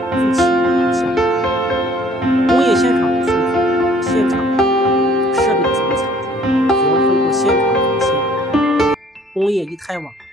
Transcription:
0.00 0.12 C4 medium
0.00 0.38 F4 medium
0.00 1.17 A4 medium
0.00 1.44 C5 medium
0.12 0.37 C4 medium
0.38 0.63 F4 loud
0.64 0.89 C4 medium
1.17 1.42 A4 medium
1.44 1.68 C5 medium
1.70 1.95 C5 medium
2.22 2.47 C4 medium
2.49 2.74 F4 loud
2.75 3.00 C4 medium
3.27 3.52 A4 medium
3.54 3.69 F4 medium
3.80 4.05 F4 medium
4.06 4.21 C4 medium
4.33 4.58 C4 medium
4.59 4.84 G4 loud
4.85 5.10 C4 medium
5.38 5.63 A#4 medium
5.64 5.89 C5 medium
5.91 6.16 C5 medium
6.43 6.68 C4 medium
6.69 6.95 G4 loud
6.96 7.21 C4 medium
7.49 7.74 A#4 medium
7.75 8.00 C5 medium
8.01 8.26 C5 medium
8.53 8.79 D4 medium
8.80 8.94 A4 loud

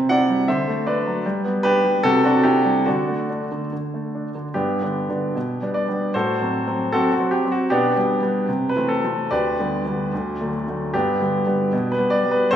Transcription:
0.00 0.46 C3 medium
0.00 0.21 C4 soft
0.09 0.40 E4 soft
0.09 0.46 D5 medium
0.09 0.48 F#5 medium
0.30 0.48 G3 soft
0.48 1.23 D3 medium
0.48 0.84 C5 medium
0.48 0.86 E5 medium
0.68 0.98 A3 soft
0.87 1.17 D4 soft
0.87 1.23 B4 medium
0.87 1.25 D5 medium
1.06 1.25 F#3 soft
1.26 1.83 G3 medium
1.44 1.76 B3 medium
1.63 1.96 D4 medium
1.63 2.01 G4 medium
1.63 2.03 B4 loud
1.84 2.04 G3 soft
2.03 2.85 C3 medium
2.03 2.23 F#4 medium
2.03 2.24 A4 medium
2.24 2.57 C4 soft
2.24 2.44 D4 medium
2.24 2.45 F#4 medium
2.43 2.84 E4 medium
2.43 2.86 G4 medium
2.65 2.87 G3 soft
2.86 3.50 D3 soft
2.86 3.28 D4 soft
2.86 3.71 F#4 medium
3.08 3.42 A3 soft
3.30 3.64 D4 soft
3.52 3.71 D3 soft
3.73 4.34 D3 soft
3.94 4.27 A3 soft
4.15 4.47 D4 soft
4.35 4.55 D3 soft
4.54 4.81 G2 soft
4.54 4.82 B3 soft
4.54 4.82 D4 soft
4.54 5.75 G4 medium
4.82 5.06 D3 soft
4.82 5.07 B3 soft
4.82 5.07 D4 soft
5.09 5.33 D3 soft
5.09 5.33 B3 soft
5.09 5.33 D4 soft
5.35 5.61 B2 soft
5.62 5.86 G3 soft
5.62 5.86 B3 soft
5.62 5.86 D4 soft
5.74 6.14 D5 medium
5.88 6.12 G3 soft
5.88 6.12 B3 soft
5.88 6.12 D4 soft
6.14 6.40 A2 medium
6.14 6.88 F#4 medium
6.14 6.89 A4 medium
6.14 6.92 C5 medium
6.41 6.64 F#3 soft
6.41 6.64 C4 soft
6.67 6.90 F#3 soft
6.67 6.90 C4 soft
6.92 7.16 F#3 soft
6.92 7.11 C4 medium
6.92 7.11 F#4 medium
6.92 7.12 A4 medium
7.12 7.31 F#4 medium
7.19 7.42 F#3 soft
7.19 7.42 C4 soft
7.31 7.50 G4 medium
7.45 7.68 F#3 soft
7.45 7.68 C4 soft
7.52 7.70 F#4 medium
7.70 7.95 B2 medium
7.70 7.96 B3 medium
7.70 7.96 D4 medium
7.70 8.68 G4 medium
7.97 8.20 G3 soft
7.97 8.20 B3 soft
7.97 8.20 D4 soft
8.23 8.46 G3 soft
8.23 8.46 B3 soft
8.23 8.46 D4 soft
8.49 8.74 C3 medium
8.69 8.89 B4 medium
8.76 9.01 E3 soft
8.76 9.01 A3 soft
8.76 9.01 C4 soft
8.89 9.30 A4 medium
9.04 9.28 E3 soft
9.04 9.28 A3 soft
9.04 9.29 C4 soft
9.31 9.57 D2 soft
9.31 10.50 G4 medium
9.31 10.50 B4 medium
9.31 10.53 D5 medium
9.59 9.83 D3 soft
9.59 9.83 G3 soft
9.59 9.84 B3 soft
9.86 10.10 D3 soft
9.86 10.11 G3 soft
9.86 10.11 B3 soft
10.14 10.40 D2 soft
10.41 10.65 D3 soft
10.41 10.65 F#3 soft
10.41 10.65 A3 soft
10.68 10.91 D3 soft
10.68 10.92 F#3 soft
10.68 10.92 A3 soft
10.94 11.20 G2 soft
10.94 11.19 B3 medium
10.94 11.89 D4 medium
10.94 11.93 G4 medium
11.20 11.44 D3 soft
11.20 11.44 G3 soft
11.20 11.44 B3 soft
11.47 11.70 D3 soft
11.47 11.70 G3 soft
11.47 11.71 B3 soft
11.73 11.98 B2 medium
11.92 12.12 B4 medium
11.98 12.23 G3 soft
11.98 12.22 B3 soft
12.10 12.31 D5 medium
12.25 12.49 G3 soft
12.25 12.49 B3 soft
12.31 12.51 B4 medium
12.51 12.55 A2 medium
12.51 12.55 C5 loud

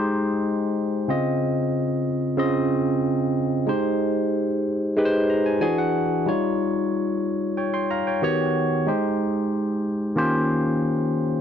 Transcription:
0.00 1.11 G#3 medium
0.00 1.11 D#4 medium
0.00 1.11 G4 medium
0.00 1.11 C5 loud
1.08 2.07 C#3 medium
1.08 2.08 C4 medium
1.08 2.08 F4 medium
1.08 2.09 D#5 medium
2.37 3.37 C#3 medium
2.37 3.37 C4 medium
2.37 3.38 F4 medium
2.37 3.38 D#5 medium
3.67 4.66 G#3 medium
3.67 4.67 D#4 medium
3.67 4.67 G4 medium
3.67 4.68 C5 medium
4.96 5.62 G#3 medium
4.96 5.62 D#4 medium
4.96 5.63 G4 medium
4.96 5.05 B4 medium
5.05 5.67 C5 loud
5.30 5.45 A#5 medium
5.46 5.60 G#5 medium
5.61 6.14 E3 medium
5.61 6.14 D4 medium
5.61 6.14 F#4 medium
5.61 6.15 G#4 loud
5.61 5.77 G#5 medium
5.78 6.24 F#5 medium
6.26 7.26 G3 medium
6.26 7.26 D#4 medium
6.26 7.27 F4 medium
6.26 7.27 C#5 medium
7.57 7.73 C#5 medium
7.57 7.73 G5 medium
7.74 7.89 G5 medium
7.74 7.89 C6 medium
7.91 8.06 F5 medium
7.91 8.06 A#5 medium
8.07 8.23 C#5 medium
8.07 8.37 G5 medium
8.22 8.74 D#3 medium
8.22 8.74 B3 medium
8.22 8.74 F#4 medium
8.22 8.75 G4 medium
8.22 8.75 C#5 loud
8.87 9.86 G#3 medium
8.87 9.86 D#4 medium
8.87 9.87 G4 medium
8.87 9.87 C5 medium
10.16 11.15 D#3 medium
10.16 11.15 A#3 medium
10.16 11.16 C#4 medium
10.16 11.16 F4 medium
10.16 11.16 G4 medium
10.16 11.17 C5 loud

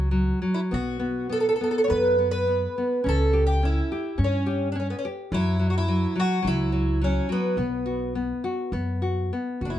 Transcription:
0.00 0.31 C#2 medium
0.00 0.10 F#3 soft
0.11 0.41 F#3 soft
0.42 0.71 F#3 soft
0.54 0.59 E4 medium
0.71 1.49 B1 medium
0.71 0.98 B3 medium
0.71 1.32 F#4 medium
0.99 1.28 B3 soft
1.30 1.58 B3 soft
1.30 1.39 A4 medium
1.40 1.47 A4 medium
1.49 1.54 A4 medium
1.56 1.62 A4 medium
1.61 1.87 B3 medium
1.61 1.70 A4 medium
1.71 1.77 A4 medium
1.78 1.84 A4 medium
1.84 1.89 C#5 medium
1.88 2.66 F#2 medium
1.88 2.17 B3 medium
1.88 2.30 B4 medium
2.19 2.46 B3 soft
2.31 3.08 B4 medium
2.47 2.76 B3 soft
2.78 3.03 B3 soft
3.04 3.80 C#2 medium
3.04 3.62 C#4 medium
3.09 3.46 A4 medium
3.33 3.61 G4 medium
3.47 3.64 G4 medium
3.63 3.90 C#4 soft
3.63 4.16 E4 medium
3.92 4.19 G4 soft
4.18 4.92 G2 medium
4.18 4.46 C#4 medium
4.24 4.68 C#4 medium
4.46 4.74 G4 soft
4.72 5.03 C#4 medium
4.72 4.79 D4 medium
4.80 4.87 C#4 medium
4.90 4.97 B3 medium
4.99 5.05 C#4 medium
5.05 5.31 G4 medium
5.32 6.05 F#2 medium
5.32 5.58 F#3 medium
5.32 5.69 E4 medium
5.59 5.87 F#3 medium
5.70 5.75 F#4 medium
5.78 6.19 E4 medium
5.88 6.14 F#3 soft
6.16 6.41 F#3 medium
6.20 6.47 F#4 loud
6.42 7.18 C#2 medium
6.42 6.71 F#3 medium
6.47 7.04 E4 medium
6.72 7.00 F#3 soft
7.02 7.28 F#3 soft
7.02 7.29 C#4 medium
7.29 7.56 F#3 soft
7.29 9.28 B3 medium
7.57 8.31 B1 medium
7.57 8.14 B3 medium
7.86 8.13 F#4 soft
8.15 8.42 B3 soft
8.44 8.71 F#4 soft
8.72 9.30 F#2 medium
8.72 9.00 B3 medium
9.02 9.30 F#4 soft
9.33 9.61 B3 soft
9.61 9.74 F#1 medium
9.61 9.79 F#4 soft
9.65 9.70 D4 medium
9.70 9.76 E4 soft

